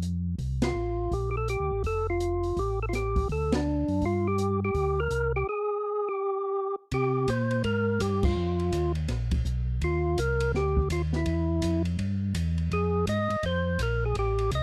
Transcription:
0.00 0.35 F2 medium
0.00 closed hi-hat soft
0.38 0.73 C2 medium
0.38 kick soft
0.38 open hi-hat soft
0.62 1.14 F4 medium
0.62 snare medium
0.62 ride medium
0.74 1.09 A1 medium
1.11 1.57 A#1 medium
1.11 1.30 G4 medium
1.11 kick soft
1.11 open hi-hat soft
1.31 1.36 G4 soft
1.37 1.48 A4 medium
1.48 1.83 G4 medium
1.48 closed hi-hat soft
1.60 1.71 D2 soft
1.72 1.83 A1 medium
1.84 2.53 F1 medium
1.84 2.07 A4 medium
1.84 kick soft
1.84 open hi-hat soft
2.10 2.60 F4 medium
2.20 closed hi-hat soft
2.43 open hi-hat soft
2.57 3.26 A1 medium
2.57 2.79 G4 medium
2.57 kick soft
2.57 open hi-hat soft
2.83 2.86 A4 medium
2.89 2.94 F4 medium
2.93 3.28 G4 medium
2.93 snare soft
2.93 closed hi-hat soft
3.16 kick soft
3.16 open hi-hat soft
3.29 3.85 D2 medium
3.29 3.54 A4 medium
3.29 kick soft
3.29 open hi-hat soft
3.52 4.05 D4 medium
3.52 snare medium
3.52 ride medium
3.88 4.01 F#2 medium
3.88 open hi-hat soft
4.02 4.71 G2 medium
4.02 kick soft
4.02 open hi-hat soft
4.06 4.27 F4 medium
4.28 4.60 G4 medium
4.38 closed hi-hat soft
4.65 5.00 G4 medium
4.74 5.08 D2 medium
4.74 kick soft
4.74 open hi-hat soft
5.00 5.32 A#4 loud
5.10 5.44 C2 medium
5.10 closed hi-hat soft
5.36 5.47 G4 medium
5.49 6.09 G#4 medium
6.08 6.76 G4 medium
6.91 7.27 C3 medium
6.91 7.30 G4 medium
6.91 kick soft
6.91 ride medium
7.28 7.63 A#2 medium
7.28 7.62 C5 medium
7.28 kick soft
7.28 hi-hat pedal soft
7.28 ride medium
7.51 ride soft
7.64 7.99 G#2 medium
7.64 8.01 A#4 loud
7.64 kick soft
7.64 ride medium
8.00 8.35 G2 medium
8.00 8.24 G4 medium
8.00 kick soft
8.00 hi-hat pedal medium
8.00 ride medium
8.23 8.92 F4 medium
8.23 kick medium
8.23 crash medium
8.36 8.72 F2 medium
8.59 ride soft
8.72 9.08 D#2 medium
8.72 kick soft
8.72 hi-hat pedal medium
8.72 ride medium
8.95 ride soft
9.08 9.44 A#1 medium
9.08 kick soft
9.08 snare soft
9.08 ride medium
9.31 kick medium
9.31 ride medium
9.45 9.80 B1 medium
9.45 kick soft
9.45 hi-hat pedal medium
9.81 10.16 D#2 medium
9.81 10.20 F4 medium
9.81 kick soft
9.81 ride medium
10.17 10.53 C2 medium
10.17 10.52 A#4 medium
10.17 kick soft
10.17 hi-hat pedal medium
10.17 ride medium
10.40 ride medium
10.54 10.89 D2 medium
10.54 10.88 G4 medium
10.54 kick soft
10.54 snare soft
10.77 kick medium
10.90 11.25 D#2 medium
10.90 11.02 F4 medium
10.90 kick soft
10.90 hi-hat pedal medium
10.90 ride medium
11.13 11.83 E4 medium
11.13 snare soft
11.26 11.61 E2 medium
11.26 kick soft
11.26 ride medium
11.62 11.97 F2 medium
11.62 kick soft
11.62 hi-hat pedal medium
11.62 ride medium
11.85 ride soft
11.98 12.33 G2 medium
11.98 kick soft
11.98 ride medium
12.35 12.70 E2 medium
12.35 kick soft
12.35 hi-hat pedal medium
12.35 ride medium
12.58 ride soft
12.71 13.06 F2 medium
12.71 13.05 G#4 loud
12.71 kick soft
12.71 ride soft
13.07 13.28 G#2 medium
13.07 13.45 D#5 loud
13.07 kick soft
13.07 hi-hat pedal medium
13.07 ride medium
13.30 13.36 G#2 soft
13.30 ride soft
13.43 13.78 F2 medium
13.43 13.81 C5 loud
13.43 kick soft
13.43 ride medium
13.79 14.14 A#1 medium
13.79 14.04 A#4 medium
13.79 kick soft
13.79 hi-hat pedal medium
13.79 ride medium
14.06 14.16 G#4 medium
14.15 14.50 A1 medium
14.15 14.51 G4 medium
14.15 kick soft
14.15 ride medium
14.38 ride soft
14.51 14.63 C2 medium
14.51 14.63 D#5 medium
14.51 kick soft
14.51 hi-hat pedal medium
14.51 ride medium

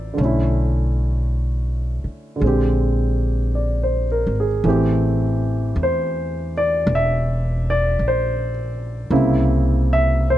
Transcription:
0.00 0.15 A1 medium
0.00 0.19 G3 soft
0.00 0.20 C4 soft
0.00 0.18 E4 medium
0.00 0.20 F4 medium
0.00 0.21 C5 medium
0.00 0.20 D5 medium
0.00 0.21 E5 medium
0.14 2.34 D3 medium
0.14 2.41 A3 soft
0.18 2.01 B1 medium
0.18 2.43 C#4 soft
0.25 2.45 E4 medium
2.04 muted upright bass stroke soft
2.36 4.62 D3 soft
2.40 4.24 A#1 medium
2.40 4.64 G#3 soft
2.40 4.66 C4 soft
2.47 4.67 G4 medium
3.55 4.07 D5 soft
3.83 4.30 C5 soft
4.12 4.45 A#4 soft
4.27 4.62 G#1 medium
4.40 4.78 G#4 soft
4.64 5.72 A1 medium
4.64 9.11 E3 medium
4.64 9.11 A3 soft
4.64 9.10 C4 soft
4.69 9.13 G4 medium
5.76 6.84 E2 medium
5.83 6.53 C5 medium
6.57 6.90 D5 medium
6.87 7.95 E1 medium
6.95 7.64 E5 medium
7.70 8.02 D5 medium
7.99 9.07 A#1 medium
8.08 8.50 C5 medium
9.10 10.38 C2 medium
9.10 10.38 C#3 medium
9.10 10.38 A#3 medium
9.10 10.38 C4 soft
9.10 10.38 E4 medium
9.93 10.25 E5 medium
10.30 10.38 C5 medium

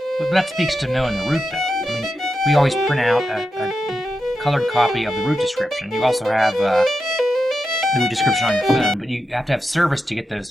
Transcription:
0.01 0.35 C5 medium
0.36 0.53 D5 medium
0.54 0.69 E5 medium
0.68 0.86 D5 medium
0.87 1.03 C5 medium
1.04 1.37 D5 medium
1.35 1.52 E5 medium
1.53 1.70 F#5 medium
1.68 1.86 G5 medium
1.86 2.03 D5 medium
2.04 2.10 E5 medium
2.20 2.37 F#5 medium
2.36 2.53 G5 medium
2.55 2.71 C5 medium
2.72 2.88 G4 medium
2.87 3.04 A4 medium
3.03 3.20 B4 medium
3.19 3.35 F#4 medium
3.36 3.43 F#4 medium
3.54 3.70 G4 medium
3.71 3.87 A4 medium
3.89 4.05 F#4 medium
4.04 4.21 G4 medium
4.22 4.37 B4 medium
4.38 4.54 A4 medium
4.56 4.71 B4 medium
4.72 4.87 A4 medium
4.89 5.05 G4 medium
5.06 5.38 A4 medium
5.38 5.45 B4 medium
5.56 5.63 C5 medium
5.71 5.78 D5 medium
5.91 6.06 A4 medium
6.08 6.14 B4 medium
6.25 6.31 C5 medium
6.39 6.55 D5 medium
6.55 6.70 B4 medium
6.71 6.86 C5 medium
6.86 7.02 D5 medium
7.03 7.18 E5 medium
7.19 7.35 B4 medium
7.35 7.51 C5 medium
7.51 7.67 D5 medium
7.67 7.83 E5 medium
7.83 7.99 G5 medium
8.00 8.07 F#5 medium
8.17 8.33 G5 medium
8.33 8.49 F#5 medium
8.49 8.65 D#5 medium
8.64 8.81 G4 medium
8.82 8.94 F#5 medium

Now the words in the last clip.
But that speaks to knowing the route, though. I mean, we always print out a, a colored copy of the route description. You also have uh, the route description on your phone, but you have to have service to get those